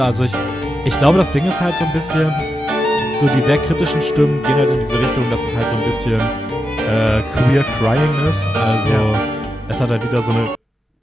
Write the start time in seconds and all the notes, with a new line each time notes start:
0.04 G1 G2
0.33 A#1 G3 A#3 D4 G4 C5 D5 G5
0.47 D4 G4 A4
0.62 C2 D3 A#4
0.91 D2 G3 A#3 D4 G4 D5 F5 G5
1.06 D4 G4 D5
1.21 D#2 D#3 D#5
1.37 F5
1.49 D#3 G3 A#3 D#4 F4 D#5 G5
1.66 A5
1.80 A#1 F3 G5
1.96 A#4
2.09 C3 G3 A#3 D#4 F4 D#5 G5
2.26 G5
2.38 D2 D3 F#5
2.56 G5
2.67 D3 A3 D4 F#4 D5 A5
2.83 D4 F#4 A#5
2.97 A1 A2 A5
3.14 G5
3.26 D3 A3 D4 F#4 D5 F#5 A5
3.43 D#5
3.56 D2 D3 D5
3.71 A#4
3.85 D3 A3 D4 F#4 A4 D5 A5
4.01 F#4
4.15 A1 A2
4.43 D3 A3 D4 F#4 D5 A5
4.60 D4 F#4
4.73 G1 G2
4.89 D5
5.02 G3 A#3 D4 G4 C5 D5 G5
5.18 D4 G4 A4
5.32 D2 D3 A#4
5.48 A4
5.60 G3 A#3 D4 G4 A#4 D5 G5
5.77 D4 G4 A#4
5.90 G1 G2
6.18 G3 A#3 D4 G4 D5 G5
6.48 C2 D3 A#4
6.65 B4
6.77 D2 G3 A#3 D4 G4 C5 D5 G5
6.93 D4 G4 D5
7.07 D#2 D#3 D#5
7.24 G4
7.36 D#3 G3 A#3 D#4 F4 A#4 D#5 G5
7.52 D#4 F4 D#5
7.66 A#1 A#2 D5
7.83 F4
7.95 D#3 G3 A#3 D#4 F4 A#4 D#5 G5
8.12 D#5
8.25 G2 D5
8.42 D#5
8.54 G3 A#3 D4 G4 D5 G5
8.71 D4 G4 D#5
8.85 D2 D3 D5
9.13 G3 A#3 D4 G4 D5 G5
9.43 G1 G2
9.72 G3 A#3 D4 G4
10.01 D2 D3 A#4
10.16 A4
10.30 G3 A#3 D4 G4 C5
10.46 D4 G4 C#5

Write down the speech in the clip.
Also ich, ich glaube, das Ding ist halt so ein bisschen, so die sehr kritischen Stimmen gehen halt in diese Richtung, dass es halt so ein bisschen äh, queer crying ist. Also Ja. es hat halt wieder so eine